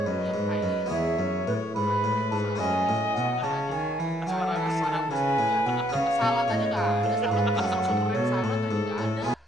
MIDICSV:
0, 0, Header, 1, 5, 480
1, 0, Start_track
1, 0, Tempo, 557103
1, 2236, Time_signature, 12, 3, 24, 8
1, 8046, End_track
2, 0, Start_track
2, 0, Title_t, "Flute"
2, 0, Program_c, 0, 73
2, 69, Note_on_c, 0, 75, 75
2, 785, Note_off_c, 0, 75, 0
2, 790, Note_on_c, 0, 76, 75
2, 1262, Note_off_c, 0, 76, 0
2, 1268, Note_on_c, 0, 71, 67
2, 1322, Note_off_c, 0, 71, 0
2, 1508, Note_on_c, 0, 83, 80
2, 1983, Note_off_c, 0, 83, 0
2, 1992, Note_on_c, 0, 81, 68
2, 2046, Note_off_c, 0, 81, 0
2, 2238, Note_on_c, 0, 80, 78
2, 2713, Note_on_c, 0, 78, 83
2, 2726, Note_off_c, 0, 80, 0
2, 2939, Note_off_c, 0, 78, 0
2, 2944, Note_on_c, 0, 81, 84
2, 3187, Note_off_c, 0, 81, 0
2, 3197, Note_on_c, 0, 80, 78
2, 3504, Note_off_c, 0, 80, 0
2, 3681, Note_on_c, 0, 78, 77
2, 3903, Note_off_c, 0, 78, 0
2, 3919, Note_on_c, 0, 81, 84
2, 4389, Note_off_c, 0, 81, 0
2, 4409, Note_on_c, 0, 80, 87
2, 4878, Note_on_c, 0, 78, 85
2, 4891, Note_off_c, 0, 80, 0
2, 5115, Note_on_c, 0, 77, 86
2, 5127, Note_off_c, 0, 78, 0
2, 5599, Note_on_c, 0, 75, 89
2, 5612, Note_off_c, 0, 77, 0
2, 5819, Note_off_c, 0, 75, 0
2, 5824, Note_on_c, 0, 77, 93
2, 6539, Note_on_c, 0, 78, 91
2, 6552, Note_off_c, 0, 77, 0
2, 7002, Note_off_c, 0, 78, 0
2, 7007, Note_on_c, 0, 73, 76
2, 7249, Note_off_c, 0, 73, 0
2, 7966, Note_on_c, 0, 80, 106
2, 8046, Note_off_c, 0, 80, 0
2, 8046, End_track
3, 0, Start_track
3, 0, Title_t, "Trumpet"
3, 0, Program_c, 1, 56
3, 49, Note_on_c, 1, 71, 53
3, 761, Note_on_c, 1, 73, 57
3, 774, Note_off_c, 1, 71, 0
3, 1499, Note_off_c, 1, 73, 0
3, 1506, Note_on_c, 1, 71, 66
3, 2229, Note_on_c, 1, 75, 78
3, 2242, Note_off_c, 1, 71, 0
3, 2965, Note_on_c, 1, 73, 61
3, 2977, Note_off_c, 1, 75, 0
3, 3443, Note_off_c, 1, 73, 0
3, 3677, Note_on_c, 1, 69, 62
3, 4363, Note_off_c, 1, 69, 0
3, 4396, Note_on_c, 1, 71, 69
3, 5098, Note_off_c, 1, 71, 0
3, 5120, Note_on_c, 1, 73, 76
3, 5826, Note_on_c, 1, 68, 65
3, 5839, Note_off_c, 1, 73, 0
3, 6072, Note_on_c, 1, 69, 62
3, 6085, Note_off_c, 1, 68, 0
3, 6293, Note_off_c, 1, 69, 0
3, 6298, Note_on_c, 1, 71, 63
3, 6537, Note_on_c, 1, 69, 74
3, 6550, Note_off_c, 1, 71, 0
3, 7962, Note_off_c, 1, 69, 0
3, 7968, Note_on_c, 1, 68, 77
3, 8046, Note_off_c, 1, 68, 0
3, 8046, End_track
4, 0, Start_track
4, 0, Title_t, "Harpsichord"
4, 0, Program_c, 2, 6
4, 0, Note_on_c, 2, 59, 40
4, 0, Note_on_c, 2, 66, 40
4, 0, Note_on_c, 2, 69, 38
4, 56, Note_on_c, 2, 42, 43
4, 272, Note_off_c, 2, 42, 0
4, 290, Note_on_c, 2, 44, 43
4, 511, Note_off_c, 2, 44, 0
4, 539, Note_on_c, 2, 42, 42
4, 730, Note_off_c, 2, 59, 0
4, 736, Note_off_c, 2, 66, 0
4, 742, Note_on_c, 2, 59, 41
4, 743, Note_off_c, 2, 69, 0
4, 753, Note_on_c, 2, 64, 38
4, 758, Note_off_c, 2, 42, 0
4, 768, Note_on_c, 2, 68, 39
4, 777, Note_on_c, 2, 40, 43
4, 997, Note_off_c, 2, 59, 0
4, 998, Note_off_c, 2, 40, 0
4, 1022, Note_on_c, 2, 42, 41
4, 1242, Note_off_c, 2, 42, 0
4, 1271, Note_on_c, 2, 45, 48
4, 1487, Note_off_c, 2, 45, 0
4, 1518, Note_on_c, 2, 44, 46
4, 1732, Note_off_c, 2, 44, 0
4, 1758, Note_on_c, 2, 45, 45
4, 1973, Note_off_c, 2, 45, 0
4, 2001, Note_on_c, 2, 44, 46
4, 2187, Note_off_c, 2, 64, 0
4, 2194, Note_off_c, 2, 68, 0
4, 2201, Note_on_c, 2, 57, 42
4, 2210, Note_on_c, 2, 61, 40
4, 2216, Note_off_c, 2, 44, 0
4, 2229, Note_on_c, 2, 66, 42
4, 2242, Note_on_c, 2, 42, 47
4, 2457, Note_off_c, 2, 42, 0
4, 2488, Note_on_c, 2, 45, 50
4, 2686, Note_off_c, 2, 57, 0
4, 2691, Note_off_c, 2, 61, 0
4, 2700, Note_off_c, 2, 45, 0
4, 2729, Note_on_c, 2, 47, 48
4, 2941, Note_off_c, 2, 47, 0
4, 2962, Note_on_c, 2, 49, 43
4, 3177, Note_off_c, 2, 49, 0
4, 3201, Note_on_c, 2, 51, 44
4, 3416, Note_off_c, 2, 51, 0
4, 3447, Note_on_c, 2, 52, 51
4, 3659, Note_off_c, 2, 52, 0
4, 3680, Note_on_c, 2, 54, 50
4, 3896, Note_off_c, 2, 54, 0
4, 3928, Note_on_c, 2, 52, 43
4, 4140, Note_off_c, 2, 52, 0
4, 4167, Note_on_c, 2, 51, 53
4, 4379, Note_off_c, 2, 51, 0
4, 4402, Note_on_c, 2, 49, 50
4, 4615, Note_off_c, 2, 49, 0
4, 4640, Note_on_c, 2, 45, 52
4, 4854, Note_off_c, 2, 45, 0
4, 4883, Note_on_c, 2, 47, 50
4, 5076, Note_off_c, 2, 66, 0
4, 5076, Note_on_c, 2, 59, 45
4, 5086, Note_on_c, 2, 61, 46
4, 5094, Note_off_c, 2, 47, 0
4, 5101, Note_on_c, 2, 68, 47
4, 5112, Note_on_c, 2, 49, 49
4, 5327, Note_off_c, 2, 49, 0
4, 5352, Note_on_c, 2, 47, 52
4, 5566, Note_off_c, 2, 47, 0
4, 5582, Note_on_c, 2, 45, 51
4, 5801, Note_off_c, 2, 45, 0
4, 5833, Note_on_c, 2, 44, 49
4, 6046, Note_off_c, 2, 44, 0
4, 6062, Note_on_c, 2, 45, 49
4, 6280, Note_off_c, 2, 45, 0
4, 6303, Note_on_c, 2, 44, 52
4, 6493, Note_off_c, 2, 59, 0
4, 6498, Note_off_c, 2, 61, 0
4, 6505, Note_off_c, 2, 68, 0
4, 6508, Note_on_c, 2, 57, 47
4, 6520, Note_off_c, 2, 44, 0
4, 6520, Note_on_c, 2, 61, 47
4, 6533, Note_on_c, 2, 69, 47
4, 6547, Note_on_c, 2, 42, 52
4, 6758, Note_off_c, 2, 57, 0
4, 6762, Note_off_c, 2, 42, 0
4, 6765, Note_off_c, 2, 61, 0
4, 6787, Note_on_c, 2, 44, 48
4, 7002, Note_off_c, 2, 44, 0
4, 7022, Note_on_c, 2, 47, 57
4, 7238, Note_off_c, 2, 47, 0
4, 7271, Note_on_c, 2, 45, 52
4, 7481, Note_off_c, 2, 45, 0
4, 7502, Note_on_c, 2, 44, 58
4, 7715, Note_off_c, 2, 44, 0
4, 7738, Note_on_c, 2, 45, 55
4, 7936, Note_off_c, 2, 69, 0
4, 7944, Note_on_c, 2, 57, 53
4, 7952, Note_off_c, 2, 45, 0
4, 7957, Note_on_c, 2, 63, 49
4, 7969, Note_on_c, 2, 71, 52
4, 7983, Note_on_c, 2, 47, 57
4, 8046, Note_off_c, 2, 47, 0
4, 8046, Note_off_c, 2, 57, 0
4, 8046, Note_off_c, 2, 63, 0
4, 8046, Note_off_c, 2, 71, 0
4, 8046, End_track
5, 0, Start_track
5, 0, Title_t, "Cello"
5, 0, Program_c, 3, 42
5, 58, Note_on_c, 3, 42, 52
5, 292, Note_off_c, 3, 42, 0
5, 300, Note_on_c, 3, 44, 53
5, 530, Note_off_c, 3, 44, 0
5, 536, Note_on_c, 3, 42, 54
5, 604, Note_off_c, 3, 42, 0
5, 779, Note_on_c, 3, 40, 53
5, 1025, Note_on_c, 3, 42, 50
5, 1038, Note_off_c, 3, 40, 0
5, 1266, Note_off_c, 3, 42, 0
5, 1271, Note_on_c, 3, 45, 57
5, 1340, Note_off_c, 3, 45, 0
5, 1511, Note_on_c, 3, 44, 56
5, 1751, Note_on_c, 3, 45, 54
5, 1764, Note_off_c, 3, 44, 0
5, 1993, Note_on_c, 3, 44, 59
5, 2006, Note_off_c, 3, 45, 0
5, 2232, Note_off_c, 3, 44, 0
5, 2238, Note_on_c, 3, 42, 64
5, 2474, Note_off_c, 3, 42, 0
5, 2480, Note_on_c, 3, 45, 54
5, 2549, Note_off_c, 3, 45, 0
5, 2721, Note_on_c, 3, 47, 54
5, 2950, Note_off_c, 3, 47, 0
5, 2956, Note_on_c, 3, 49, 57
5, 3193, Note_off_c, 3, 49, 0
5, 3199, Note_on_c, 3, 51, 57
5, 3434, Note_on_c, 3, 52, 54
5, 3447, Note_off_c, 3, 51, 0
5, 3675, Note_on_c, 3, 54, 59
5, 3688, Note_off_c, 3, 52, 0
5, 3909, Note_off_c, 3, 54, 0
5, 3914, Note_on_c, 3, 52, 57
5, 4161, Note_on_c, 3, 51, 58
5, 4174, Note_off_c, 3, 52, 0
5, 4390, Note_off_c, 3, 51, 0
5, 4395, Note_on_c, 3, 49, 58
5, 4636, Note_on_c, 3, 45, 58
5, 4649, Note_off_c, 3, 49, 0
5, 4871, Note_off_c, 3, 45, 0
5, 4876, Note_on_c, 3, 47, 62
5, 4945, Note_off_c, 3, 47, 0
5, 5119, Note_on_c, 3, 49, 68
5, 5188, Note_off_c, 3, 49, 0
5, 5356, Note_on_c, 3, 47, 57
5, 5425, Note_off_c, 3, 47, 0
5, 5594, Note_on_c, 3, 45, 61
5, 5827, Note_off_c, 3, 45, 0
5, 5831, Note_on_c, 3, 44, 62
5, 6066, Note_on_c, 3, 45, 64
5, 6079, Note_off_c, 3, 44, 0
5, 6299, Note_off_c, 3, 45, 0
5, 6304, Note_on_c, 3, 44, 64
5, 6540, Note_off_c, 3, 44, 0
5, 6545, Note_on_c, 3, 42, 65
5, 6787, Note_on_c, 3, 44, 65
5, 6800, Note_off_c, 3, 42, 0
5, 7020, Note_off_c, 3, 44, 0
5, 7025, Note_on_c, 3, 47, 62
5, 7260, Note_on_c, 3, 45, 68
5, 7273, Note_off_c, 3, 47, 0
5, 7492, Note_off_c, 3, 45, 0
5, 7497, Note_on_c, 3, 44, 62
5, 7566, Note_off_c, 3, 44, 0
5, 7739, Note_on_c, 3, 45, 72
5, 7969, Note_off_c, 3, 45, 0
5, 7975, Note_on_c, 3, 47, 69
5, 8046, Note_off_c, 3, 47, 0
5, 8046, End_track
0, 0, End_of_file